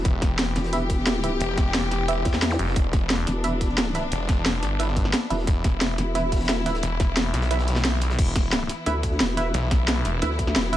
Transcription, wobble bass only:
0.56 1.39 E1 loud
2.25 2.58 E2 medium
3.27 4.10 E1 loud
5.30 5.46 E1 loud
5.98 6.57 E1 loud
6.57 6.82 D#1 loud
8.86 9.19 D2 loud
9.20 9.53 E1 loud
10.22 10.54 D2 loud
10.56 10.76 E1 loud

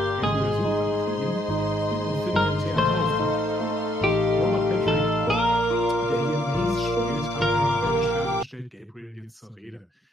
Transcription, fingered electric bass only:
0.00 0.19 G1 medium
0.22 1.45 G#1 medium
1.48 2.29 G#1 medium
2.33 2.73 G1 medium
2.75 3.98 A1 medium
4.01 4.82 A1 medium
4.85 5.25 A1 medium
5.27 6.51 A#1 medium
6.54 7.36 A#1 medium
7.39 7.80 G#1 medium
7.83 8.43 A#1 medium

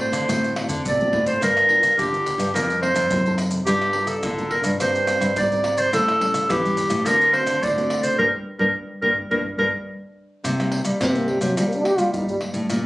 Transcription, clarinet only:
0.00 0.54 C5 medium
0.87 1.25 D5 medium
1.27 1.40 C5 medium
1.43 1.95 A#4 loud
1.98 2.50 G4 loud
2.54 2.81 A#4 medium
2.82 3.35 C5 medium
3.66 4.09 G4 loud
4.07 4.50 A4 medium
4.51 4.64 A#4 medium
4.81 5.33 C5 medium
5.38 5.80 D5 medium
5.78 5.93 C5 medium
5.93 6.51 A4 loud
6.50 7.07 G4 medium
7.06 7.34 A#4 loud
7.33 7.64 C5 medium
7.62 8.02 D5 medium
8.03 8.17 C5 medium
8.18 8.25 A#4 loud
8.59 8.66 A#4 medium
9.02 9.09 A#4 medium
9.31 9.38 A#4 medium
9.58 9.65 A#4 loud

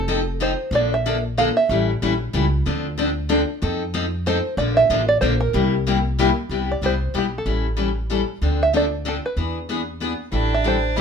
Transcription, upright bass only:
0.00 0.53 F1 medium
0.71 1.49 A#1 medium
1.69 1.95 A1 medium
2.02 2.29 A#1 medium
2.34 2.61 C#2 medium
2.66 3.43 D2 medium
3.62 4.39 F2 medium
4.57 4.83 A#1 medium
4.90 5.17 A1 medium
5.22 5.49 A#1 medium
5.54 6.31 C2 medium
6.49 6.75 C2 medium
6.82 7.09 C2 medium
7.15 7.42 B1 medium
7.46 8.22 A1 medium
8.41 9.18 D2 medium
9.37 10.13 E2 medium
10.32 11.00 A1 medium

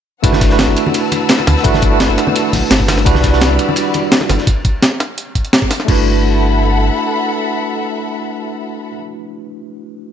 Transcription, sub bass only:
0.24 0.67 G1 loud
0.68 0.76 G1 loud
1.47 1.55 D2 loud
1.65 2.08 G1 loud
2.09 2.17 G1 loud
2.53 2.61 B1 medium
2.71 3.05 G1 medium
3.06 3.49 C2 loud
3.50 3.58 C2 loud
4.30 4.38 G1 loud
5.88 6.90 G1 loud

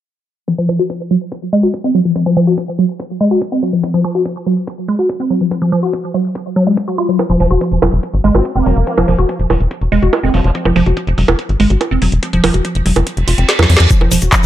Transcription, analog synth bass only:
7.30 7.37 F1 medium
7.40 7.47 F1 loud
7.51 7.58 F1 medium
7.72 7.79 F1 medium
7.82 7.89 F1 loud
7.93 8.00 F1 medium
8.14 8.20 G#1 medium
8.24 8.31 G#1 medium
8.35 8.41 G#1 medium
8.56 8.62 F1 medium
8.66 8.73 F1 loud
8.77 8.83 F1 medium
8.98 9.04 F1 medium
9.08 9.15 F1 loud
9.19 9.25 F1 medium
9.39 9.46 F1 medium
9.50 9.57 F1 loud
9.60 9.67 F1 medium
9.81 9.88 F1 medium
9.92 9.99 F1 loud
10.02 10.09 F1 medium
10.23 10.30 F1 medium
10.34 10.41 F1 loud
10.44 10.51 F1 medium
10.65 10.72 F1 medium
10.76 10.83 F1 loud
10.86 10.93 F1 medium
11.07 11.14 F1 medium
11.18 11.25 F1 loud
11.28 11.35 F1 medium
11.49 11.56 G#1 medium
11.60 11.67 G#1 loud
11.70 11.77 G#1 medium
11.91 11.98 F1 medium
12.02 12.09 F1 loud
12.12 12.19 F1 medium
12.33 12.40 F1 medium
12.44 12.51 F1 medium
12.54 12.61 F1 medium
12.75 12.82 F1 medium
12.86 12.93 F1 loud
12.96 13.03 F1 medium
13.17 13.24 F1 medium
13.28 13.34 F1 loud
13.38 13.45 F1 loud
13.59 13.66 F2 medium
13.70 13.76 F2 loud
13.80 13.87 F2 medium
14.01 14.08 F1 medium
14.12 14.18 F1 loud
14.22 14.29 F1 medium

